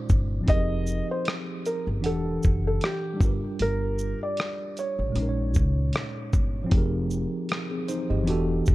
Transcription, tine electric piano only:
Already playing: A#2 G#3 C#4 D#4 F4 C5 D5
0.41 F3 C4
0.46 D#4 G4
0.52 G#4 A#4
2.00 E3 D4 F#5
2.06 G4 A4
3.14 G3 D4
3.19 F4 G4
3.25 A#4 B4
5.09 A#2 G#3
5.15 C#4 D#4
5.22 A#4
5.29 C#5
6.64 F3 C4
6.69 D#4 G4
6.75 G#4 A#4
7.71 C4 G#4
7.88 D#4 C5
8.10 G4 D#5
8.23 E3 B3 D4
8.28 F#4 G4 A4

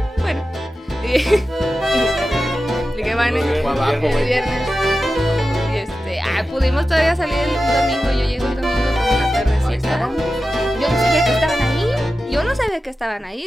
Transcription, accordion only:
Already playing: C4
1.48 E4
1.81 G4
2.15 F4
2.30 F4
2.53 D4
4.32 C4
4.67 G4
5.00 E4
5.14 E4
5.37 C#4
7.18 F4
7.56 A4
7.90 G4
8.62 F4
8.96 B4
9.32 A4
10.05 E4
10.41 G4
10.77 E4
10.90 A4
11.24 A4
11.47 F4

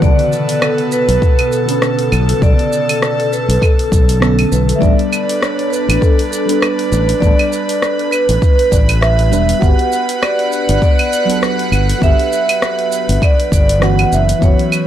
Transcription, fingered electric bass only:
0.02 B1
1.08 B1
2.12 B1
2.42 B1
3.49 B1
3.92 B1
4.52 B1
4.82 A1
5.89 A1
6.92 A1
7.22 A1
8.29 A1
8.72 A1
9.32 E1
9.62 G1
10.69 G1
11.72 G1
12.02 G1
13.09 G1
13.52 G1
14.12 F#1
14.42 F#1

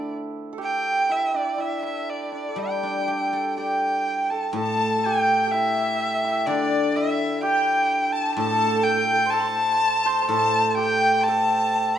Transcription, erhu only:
Already playing: D5
0.63 G5
1.12 E5
1.36 D5
1.61 E5
1.86 E5
2.09 D5
2.35 D5
2.59 G5
3.58 G5
4.30 A5
4.54 A5
5.04 G5
5.51 E5
6.46 D5
6.95 E5
7.42 G5
8.13 A5
8.35 A5
8.84 G5
9.31 A5
10.27 A5
10.71 A5
10.75 G5
11.24 A5

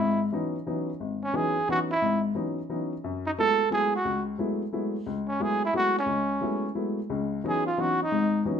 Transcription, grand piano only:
Already playing: G#1
0.00 G#2
0.32 E3 F#3 B3 C#4 D#4
0.67 E3 F#3 B3 C#4 D#4
1.00 G#1
1.33 E3 F#3 B3 C#4 D#4
1.69 E3 F#3 B3 C#4 D#4
2.02 G#1 G#2
2.35 E3 F#3 B3 C#4 D#4
2.70 E3 F#3 B3 C#4 D#4
3.04 F#2
3.38 F#3 G#3 A3 B3 E4
3.70 F#3 G#3 A3 B3 E4
4.05 C#2
4.38 F#3 G#3 A3 B3 E4
4.72 F#3 G#3 A3 B3 E4
5.07 C#2
5.40 F#3 G#3 A3 B3 E4
5.74 F#3 G#3 A3 B3 E4
6.06 C#2
6.41 F#3 G#3 A3 B3 E4
6.75 F#3 G#3 A3 B3 E4
7.10 C#2 C#3
7.44 E3 F#3 B3 C#4 D#4
7.78 E3 F#3 B3 C#4 D#4
8.12 G#1 G#2
8.45 E3 F#3 B3 C#4 D#4

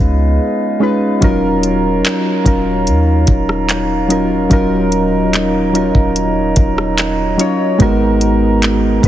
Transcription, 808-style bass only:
0.00 C#2
1.23 D#1
2.46 D#1
2.87 D#2
3.28 D#1
4.51 D#1
5.95 D#1
6.57 D#1
7.80 G#1
9.03 G#1

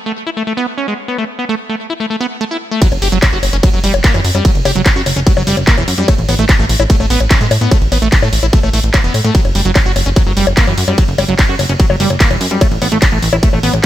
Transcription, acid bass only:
0.06 A3
0.27 E4
0.37 A3
0.47 A3
0.57 B3
0.78 C#4
0.88 G#3
1.08 B3
1.18 A3
1.39 B3
1.49 A3
1.69 A3
1.90 E4
2.00 A3
2.10 A3
2.20 B3
2.41 A3
2.51 E4
2.71 A3
2.82 F#3
3.02 G4
3.12 F#3
3.33 F#4
3.53 C#4
3.63 F#3
3.73 F#3
3.84 G3
4.04 A#3
4.14 E3
4.35 G3
4.45 F#3
4.65 G4
4.76 F#3
4.96 F#4
5.16 C#4
5.27 F#3
5.37 F#3
5.47 G3
5.67 A#3
5.78 E3
5.98 G3
6.08 A3
6.29 B3
6.39 A3
6.59 A3
6.80 E4
6.90 A3
7.00 A3
7.10 B3
7.31 C#4
7.41 G#3
7.61 B3
7.71 A3
7.92 B3
8.02 A3
8.22 A3
8.43 E4
8.53 A3
8.63 A3
8.73 A3
8.94 B3
9.04 B3
9.24 A3
9.35 F#3
9.55 G3
9.65 F#3
9.86 F#4
10.06 C#4
10.16 F#3
10.27 F#3
10.37 G3
10.57 A#3
10.67 E3
10.88 G3
10.98 F#3
11.18 G3
11.29 F#3
11.49 F#4
11.69 C#4
11.80 F#3
11.90 F#3
12.00 G3
12.20 A#3
12.31 E3
12.51 G3
12.61 A3
12.82 B3
12.92 A3
13.12 A3
13.33 E4
13.43 A3
13.53 A3
13.63 B3

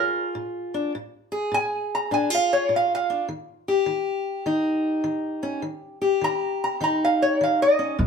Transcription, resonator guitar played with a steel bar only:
Already playing: A#4
1.54 G#5
1.95 A#5
2.14 G#5
2.35 F5
2.53 C#5
2.76 F5
2.95 F5
6.24 A#5
6.64 A#5
6.84 A#5
7.05 F5
7.22 C#5
7.44 F5
7.62 D#5

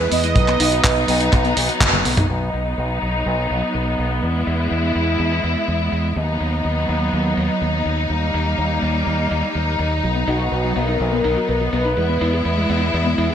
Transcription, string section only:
Already playing: G#3 B3 E4
0.36 F#3 B3 D#4
2.29 F#3 B3 D#4
4.23 G#3 E4
6.16 F#3 B3 D#4
8.10 G3 A#3
10.03 F#3 B3
11.97 G#3 E4

